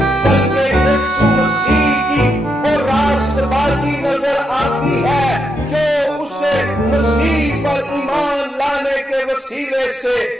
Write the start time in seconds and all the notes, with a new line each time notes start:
0.00 G4 G5
0.23 G1 G2 E3 G3 C4 E4 G4
0.50 G4 G5
0.71 D2 D3 F#3 A3 D4 F#4 F#5
1.19 A1 A2 D3 F#3 A3 D4 F#4
1.68 D2 D3 F#3 A3 D4 F#4
2.16 A1 A2 D3 F#3 A3 B3 D4 F#4 B4
2.43 D3 D4
2.65 G1 G2 D3 A3 A#3 G4 A4
2.80 F#3 F#4
2.89 D2 D3 A3 A#3 G4 A4
2.94 G4
3.04 G3 G4
3.17 A3 A4
3.32 G4
3.39 F#3 F#4
3.63 C2 C3 E3 A#3 C4 E4 G4 A#4
3.75 D3 D4
4.00 E3 E4
4.25 D3 D4
4.48 C3 C4
4.59 D#2 D#3 G3 A#3 D#4 G4 A#4
4.82 A#1 A#2 D#3 G3 A#3 D#4 G4
4.86 G4
5.56 D#2 D#3 C4 D4 D#4 G4
6.06 D3 D4
6.29 F#3 F#4
6.51 G1 G2 G3 A#3 D4 G4 A4
6.65 G3 G4
6.75 D2 D3 G3 A#3 D4 G4 A4
6.85 A#4
6.90 A3 A4
7.02 A#3 A#4
7.27 G3 G4
7.48 A1 A2 E3 F#3 A3 C#4 F#4 G4
7.63 E3 E4
7.86 F#3 F#4
8.11 E3 E4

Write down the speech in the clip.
बल्कि यस्सु मसीह की वो राष्ट्रबाजी नज़र आती है, जो उसे मसीह पर ईमान लाने के वसीले से